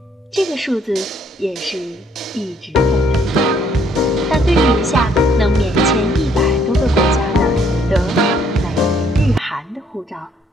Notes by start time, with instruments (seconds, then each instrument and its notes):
0.36 closed hi-hat
0.95 closed hi-hat
1.56 closed hi-hat
2.16 closed hi-hat
2.75 upright bass C2, upright piano G3 C4 D#4 A#4, kick, closed hi-hat
3.14 upright bass G1, kick, closed hi-hat, muted conga
3.26 snare
3.34 upright piano G3 C4 D#4 A#4, clean electric guitar C4 G4 A#4 D#5, snare, closed hi-hat, high conga
3.55 muted upright bass stroke
3.75 upright bass G1, kick, closed hi-hat, low conga
3.95 upright piano G3 C4 D#4 A#4, closed hi-hat, muted conga
4.15 snare
4.33 upright bass C2, kick, closed hi-hat, muted conga, low conga
4.46 snare
4.56 upright piano G3 C4 D#4 A#4, clean electric guitar C4 G4 A#4 D#5, snare, closed hi-hat, high conga
4.95 upright bass D2, clean electric guitar C4 G4 A#4 D#5, kick, closed hi-hat, high conga
5.05 upright bass B1
5.16 upright bass C2, upright piano G3 C4 D#4 A#4, kick, closed hi-hat
5.54 upright bass G1, kick, closed hi-hat, muted conga
5.75 upright bass A#1, upright piano G3 C4 D#4 G4, clean electric guitar C4 G4 A#4 D#5, snare, closed hi-hat, high conga
6.15 upright bass C2, kick, closed hi-hat
6.35 upright piano G3 C4 D#4 G4, closed hi-hat, muted conga
6.74 upright bass D#2, upright piano D#5, kick, closed hi-hat, muted conga
6.86 upright bass D2, snare
6.96 upright bass C2, upright piano G3 C4 D#4 C5 G5, clean electric guitar C4 G4 A#4 D#5, snare, closed hi-hat, high conga
7.16 upright piano G5
7.34 upright bass A#1, upright piano G#3 D4 F4 G#4 A#5, kick, closed hi-hat, high conga
7.42 upright piano A#4
7.46 upright bass A1
7.56 upright bass A#1, closed hi-hat
7.96 upright bass F2, kick, closed hi-hat
8.07 snare
8.16 upright piano G#3 D4 F4 A#4, clean electric guitar D4 G#4 A#4 F5, snare, closed hi-hat, high conga
8.36 muted upright bass stroke
8.55 upright bass F2, kick, closed hi-hat, low conga
8.77 upright piano G#3 D4 F4 C5, closed hi-hat, muted conga
9.15 upright bass G#1, kick, closed hi-hat, muted conga, low conga